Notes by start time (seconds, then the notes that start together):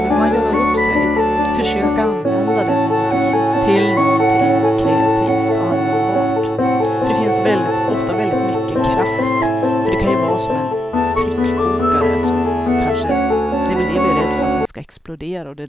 Already playing: D2 D3 F#3 F#5
0.09 D4 G#5
0.31 A4 A5
0.52 D4 C#6
0.74 A4 B5
0.95 D4
1.16 A4 A5
1.38 D4
1.60 A4 F#5
1.82 D4
2.03 A4
2.24 A2 C#3 A3 C#4 F#4
2.46 A4 F#5
2.68 C#4 A5
2.90 A4 A5
3.11 C#4 F#5
3.33 A4 G#5
3.53 C#4 A5
3.76 A4 B5
3.97 C#4 C#6
4.19 A4 F#5
4.41 C#4
4.63 A4 G#5
4.84 C#4 A5
5.05 A4
5.27 C#4 F#5
5.49 A4 E5
5.71 C#4 F#5
5.92 A4
6.15 C#4
6.36 A4
6.58 A2 C3 A3 C4 F#4 F#5
6.80 A4 G#5
6.85 C8
7.01 C4 A5
7.23 A4 F#5
7.46 C4 G#5
7.67 A4 A5
7.88 C4 E5
8.11 A4 F#5
8.33 C4
8.54 A4
8.76 C4 E4 A5
8.97 A4 B5
9.18 C4 C6
9.41 E4 G#5
9.63 C4 A5
9.85 A4 B5
10.06 C4 C6
10.28 A4 A5
10.50 C4
10.71 A4
10.93 E2 D3 B3 A5
11.16 A4 C#6
11.37 B3 B5
11.57 A4 D6
11.79 B3 E6
12.01 A4 B5
12.23 B3 A5
12.45 A4 G#5
12.66 B3 F#5
12.87 A4 E5
13.03 G#5
13.07 D2 C#4 F#4 F#5
13.30 A4 G#5
13.52 C#4 A5
13.73 F#4 B5
13.95 C#4 C#6
14.18 A4 B5
14.39 C#4 F#5
14.60 A4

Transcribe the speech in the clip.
När man jagar upp sig, försök använda den energin till någonting kreativt och användbart. För det finns väldigt, ofta väldigt mycket kraft. För det kan ju vara som en tryckkokare som kanske det är väl det vi är rädda för, att den ska explodera och det är